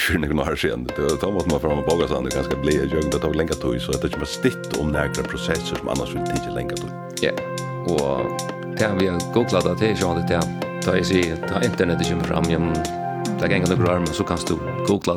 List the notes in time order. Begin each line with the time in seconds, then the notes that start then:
0.89 C3 F3 F4 C5, kick
1.09 closed hi-hat
1.40 closed hi-hat
1.50 kick, closed hi-hat
1.70 C5
1.90 closed hi-hat
2.00 kick
2.31 C5, closed hi-hat
2.51 kick
2.71 closed hi-hat
2.92 C5
3.02 closed hi-hat
3.12 kick, closed hi-hat
3.52 closed hi-hat
3.93 closed hi-hat
4.13 A#4, kick
4.33 closed hi-hat
4.64 closed hi-hat
4.74 kick, closed hi-hat
4.94 A#4
5.15 closed hi-hat
5.25 kick
5.55 G#4, closed hi-hat
5.75 kick
5.96 closed hi-hat
6.16 F4
6.26 closed hi-hat
6.36 kick, closed hi-hat
6.77 closed hi-hat
7.17 closed hi-hat
7.38 C5 G5, kick
7.58 closed hi-hat
7.88 closed hi-hat
7.98 kick, closed hi-hat
8.19 C5
8.39 closed hi-hat
8.49 kick
8.79 C5, closed hi-hat
9.00 kick
9.20 closed hi-hat
9.40 C5
9.51 closed hi-hat
9.61 kick, closed hi-hat
10.01 closed hi-hat
10.42 closed hi-hat
10.62 C5, kick
10.82 closed hi-hat
11.13 closed hi-hat
11.23 kick, closed hi-hat
11.43 A#4
11.63 closed hi-hat
11.74 kick
12.04 G#4, closed hi-hat
12.24 kick
12.44 closed hi-hat
12.65 F4
12.75 closed hi-hat
12.85 kick, closed hi-hat
13.25 closed hi-hat, high tom
13.46 mid tom
13.56 mid tom
13.66 closed hi-hat
13.76 mid tom
13.86 C5, kick
14.06 closed hi-hat
14.37 closed hi-hat
14.47 kick, closed hi-hat
14.67 C5
14.88 closed hi-hat